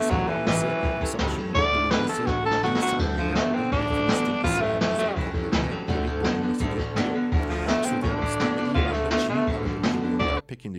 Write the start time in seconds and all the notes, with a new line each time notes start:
Already playing: A3 D4 F#4 A4
0.10 A1 A2 E3 F#3 G3 C#4 G4 A4, kick, snare, ride
0.28 A2 E3 G3 C#4 G4 A4, ride
0.46 A1 A2 E3 F#3 G3 C#4 G4 A4, snare, ride
0.65 A2 F#3 G3 C#4 G4 A4, ride
0.82 B1 A2 E3 G3 C#4 G4 A4, kick, ride
1.00 A2 E3 C#4 G4 A4, muted upright bass stroke, kick, ride
1.04 G3
1.18 C#2 A2 E3 F#3 G3 C#4 G4 A4, snare, ride
1.36 A2 F#3 C#4 G4 A4, muted upright bass stroke, ride
1.40 G3
1.54 D2 D3 A3 D4 F#4 A4 D5, kick, snare, ride
1.72 D3 A3 D4 F#4 A4, ride
1.90 D3 A3 B3 D4 F#4 A4 B4, snare, ride
2.08 D3 B3 F#4 A4, muted upright bass stroke, ride
2.27 A1 D3 A3 D4 F#4 A4, kick, snare
2.44 D3 A3 D4 F#4 A4
2.51 snare
2.62 D3 A3 B3 D4 F#4 A4, snare
2.75 snare
2.80 D3 B3 F#4 A4, muted upright bass stroke
2.87 snare
2.98 D2 D3 A3 D4 F#4 A4, kick, crash
3.16 D3 F3 A3 D4 F#4 A4, ride
3.34 D3 A3 B3 D4 F#4 A4, snare, ride
3.53 D3 B3 C4 D4 F#4 A4, muted upright bass stroke, ride
3.71 A1 D3 A3 D4 F#4 A4, kick, ride
3.90 D3 A3 D4 F#4 A4, kick, ride
4.08 D3 A3 B3 D4 F#4 A4, snare, ride
4.25 D3 B3 D4 F#4 A4, muted upright bass stroke, ride
4.43 A1 A2 E3 G3 C#4 F4 G4 A4, kick, ride
4.62 A2 E3 G3 A3 C#4 G4 A4, ride
4.79 A2 E3 F#3 G3 A3 C#4 G4 A4, snare, ride
4.97 A2 F#3 G3 A3 C#4 G4 A4, muted upright bass stroke, ride
5.15 B1 A2 E3 G3 C#4 G4 A4, kick, ride
5.33 A2 E3 G3 C#4 G4 A4, kick, ride
5.51 C#2 A2 E3 F#3 G3 C#4 G4 A4, snare, ride
5.69 A2 F#3 G3 C#4 G4 A4, muted upright bass stroke, ride
5.87 D2 D3 A3 D4 F#4 A4, kick, snare, ride
6.06 D3 A3 D4 F#4 A4, ride
6.22 D3 A3 B3 D4 F#4 A4, snare, ride
6.41 D3 B3 D4 F#4 A4, muted upright bass stroke, ride
6.59 A1 D3 A3 D4 F#4 A4, kick, ride
6.78 D3 A3 D4 F#4 A4, kick, snare, ride
6.95 D3 A3 B3 D4 F#4 A4, snare, ride
7.13 D3 B3 D4 F#4 A4, muted upright bass stroke, ride
7.32 D2 D3 A3 D4 F#4 A4, kick, ride
7.49 D3 F3 A3 F#4 A4, snare, ride
7.53 D4
7.67 D3 A3 B3 D4 F#4 A4, snare, ride
7.85 D3 B3 C4 F#4 A4, muted upright bass stroke, ride
7.89 D4
8.02 A1 D3 A3 D4 F#4, kick, ride
8.07 A4
8.21 D3 A3 F#4 A4, kick, ride
8.40 D3 A3 B3 D4 F#4 A4, snare, ride
8.57 D3 B3 D4 F#4 A4, muted upright bass stroke, ride
8.74 D2 D3 A3 D4 F4 F#4 A4, kick, ride
8.92 D3 A3 D4 F#4 A4, snare, ride
9.10 D3 A3 B3 D4 F#4 A4, snare, ride
9.28 D3 A3 B3 D4 F#4 A4, muted upright bass stroke, ride
9.47 A1 D3 A3 D4 F#4 A4, kick, ride
9.65 D3 A3 D4 F#4 A4, kick, snare, ride
9.83 D3 A3 B3 D4 F#4 A4, snare, ride
10.01 D3 B3 D4 F#4 A4, muted upright bass stroke, ride
10.19 D2 D3 A3 D4 F#4 A4 D5, kick, snare, ride
10.36 F#4 A4 B4, ride